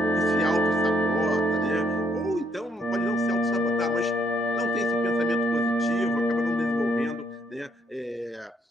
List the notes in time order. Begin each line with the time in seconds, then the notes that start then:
Already playing: F2 A3 D#4 D5
2.80 A#2 A#3 D5